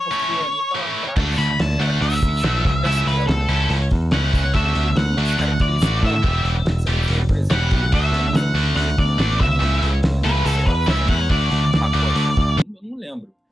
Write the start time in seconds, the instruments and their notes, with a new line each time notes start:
Already playing: lead electric guitar C#5
0.11 distorted electric guitar E3 A3 C#4 E4
0.75 distorted electric guitar E3 A3 C#4 E4
1.16 picked electric bass D2, distorted electric guitar D3 A3 D4 F#4, kick, crash
1.38 picked electric bass D2, lead electric guitar B5, open hi-hat
1.59 picked electric bass D2, lead electric guitar A5, snare, open hi-hat
1.79 picked electric bass D2, distorted electric guitar D3 A3 D4 F#4, lead electric guitar F#5, open hi-hat
2.01 picked electric bass D2, lead electric guitar E5, open hi-hat
2.22 picked electric bass D2, kick, open hi-hat
2.44 picked electric bass B1, distorted electric guitar D3 A3 D4 F#4, snare, open hi-hat
2.65 picked electric bass C#2, kick, open hi-hat
2.85 picked electric bass C#2, distorted electric guitar E3 A3 C#4 E4, lead electric guitar E5, open hi-hat
3.06 picked electric bass C#2, lead electric guitar B4, open hi-hat
3.27 picked electric bass C#2, lead electric guitar A4, snare, open hi-hat
3.48 picked electric bass C#2, distorted electric guitar E3 A3 C#4 E4, open hi-hat
3.70 picked electric bass C#2, open hi-hat
3.91 picked electric bass E2, kick, snare, open hi-hat
4.11 picked electric bass C#2, distorted electric guitar E3 A3 C#4 E4, lead electric guitar F#5, snare, open hi-hat
4.33 picked electric bass C#2, kick, open hi-hat
4.54 picked electric bass D2, distorted electric guitar D3 A3 D4 F#4, lead electric guitar E5, kick, open hi-hat
4.75 picked electric bass D2, open hi-hat
4.96 picked electric bass D2, lead electric guitar F#5, snare, open hi-hat
5.17 picked electric bass D2, distorted electric guitar D3 A3 D4 F#4, open hi-hat
5.39 picked electric bass D2, lead electric guitar F#5, open hi-hat
5.60 picked electric bass D2, lead electric guitar D5, kick, open hi-hat
5.81 picked electric bass A1, distorted electric guitar D3 A3 D4 F#4, snare, open hi-hat
6.03 picked electric bass A2, lead electric guitar E5, kick, open hi-hat
6.23 picked electric bass E1, distorted electric guitar E3 G3 B3 G4, kick, open hi-hat
6.43 picked electric bass E1, open hi-hat
6.65 picked electric bass E1, snare, open hi-hat
6.86 picked electric bass E1, distorted electric guitar E3 G3 B3 G4, open hi-hat
7.08 picked electric bass E1, open hi-hat
7.29 picked electric bass G1, kick, open hi-hat
7.50 picked electric bass E1, distorted electric guitar E3 G3 B3 G4, lead electric guitar F#5, snare, open hi-hat
7.71 picked electric bass B1, kick, open hi-hat
7.92 picked electric bass D2, distorted electric guitar D3 A3 D4 F#4, lead electric guitar E5, kick, open hi-hat
8.12 picked electric bass D2, open hi-hat
8.33 picked electric bass D2, lead electric guitar F#5, snare, open hi-hat
8.54 picked electric bass D2, distorted electric guitar D3 A3 D4 F#4, open hi-hat
8.75 picked electric bass D2, lead electric guitar F#5, open hi-hat
8.98 picked electric bass D2, lead electric guitar D5, kick, open hi-hat
9.18 picked electric bass A1, distorted electric guitar D3 A3 D4 F#4, snare, open hi-hat
9.40 picked electric bass C#2, lead electric guitar E5, kick, open hi-hat
9.60 picked electric bass C#2, distorted electric guitar E3 A3 C#4 E4, open hi-hat
9.82 picked electric bass C#2, open hi-hat
10.03 picked electric bass C#2, snare, open hi-hat
10.24 picked electric bass C#2, distorted electric guitar E3 A3 C#4 E4, lead electric guitar B4, open hi-hat
10.45 picked electric bass C#2, lead electric guitar A4, open hi-hat
10.66 picked electric bass E2, lead electric guitar B4, kick, open hi-hat
10.87 picked electric bass C#2, distorted electric guitar E3 A3 C#4 E4, lead electric guitar E5, snare, open hi-hat
11.08 picked electric bass E2, lead electric guitar F#5, kick, open hi-hat
11.29 picked electric bass D2, distorted electric guitar D3 A3 D4 F#4, lead electric guitar D5, kick, open hi-hat
11.51 picked electric bass D2, open hi-hat
11.73 picked electric bass D2, snare, open hi-hat
11.94 picked electric bass D2, distorted electric guitar D3 A3 D4 F#4, open hi-hat
12.15 picked electric bass D2, open hi-hat
12.37 picked electric bass D2, kick, open hi-hat
12.57 picked electric bass A1, distorted electric guitar D3 A3 D4